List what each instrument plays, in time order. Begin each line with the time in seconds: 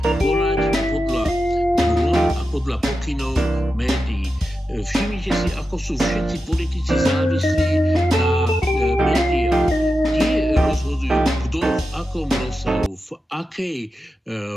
Already playing: tonewheel organ C2
0.03 hollow-body jazz guitar E3 A#3 D4, tonewheel organ A#4, open hi-hat
0.20 tonewheel organ G1 G4, kick, open hi-hat
0.57 hollow-body jazz guitar E3 A#3 D4, tonewheel organ G4
0.73 tonewheel organ E4, snare, closed hi-hat
1.09 open hi-hat
1.25 tonewheel organ F1 D#4 F4, kick, open hi-hat
1.78 tonewheel organ D#2, snare, closed hi-hat
1.96 snare
2.13 hollow-body jazz guitar F3 A3 D#4 G4, snare, open hi-hat
2.30 tonewheel organ C2, kick, open hi-hat
2.83 tonewheel organ A#1, snare, closed hi-hat
3.19 open hi-hat
3.36 tonewheel organ C2, hollow-body jazz guitar E3 A#3 D4, kick, open hi-hat
3.88 snare, closed hi-hat
4.24 open hi-hat
4.41 tonewheel organ G1, kick, open hi-hat
4.94 snare, closed hi-hat
5.30 hollow-body jazz guitar F3 A#3 D4, snare
5.47 tonewheel organ G1, kick, open hi-hat
6.00 hollow-body jazz guitar F3 A#3 D4, snare, closed hi-hat
6.35 tonewheel organ G1, open hi-hat
6.52 tonewheel organ C2, kick, open hi-hat
6.89 hollow-body jazz guitar E3 A#3 D4, tonewheel organ C4
7.04 tonewheel organ F#2, snare, closed hi-hat
7.41 tonewheel organ D#4, open hi-hat
7.58 tonewheel organ F2, kick, open hi-hat
7.95 tonewheel organ F4, snare
8.11 tonewheel organ A4, snare, closed hi-hat
8.47 tonewheel organ A4, open hi-hat
8.62 tonewheel organ C2 F#4, kick, open hi-hat
8.67 tonewheel organ G4
8.99 hollow-body jazz guitar F3 A3 D#4 G4, tonewheel organ F#4
9.13 tonewheel organ E4, snare, closed hi-hat
9.18 tonewheel organ F4
9.51 hollow-body jazz guitar F3 A3 D#4 G4, open hi-hat
9.68 tonewheel organ A1 D#4, kick, open hi-hat
10.04 snare
10.20 snare, closed hi-hat
10.56 tonewheel organ E1, hollow-body jazz guitar F3 A3 D#4 G4, kick, open hi-hat
10.73 tonewheel organ C2, kick, open hi-hat
11.10 hollow-body jazz guitar F3 A3 D#4 G4
11.26 snare, closed hi-hat
11.61 tonewheel organ C2, hollow-body jazz guitar F#3 C4 D#4 A4, open hi-hat
11.78 tonewheel organ F#1, kick, open hi-hat
12.31 snare, closed hi-hat
12.67 hollow-body jazz guitar F#3 C4 D#4 A4
12.83 open hi-hat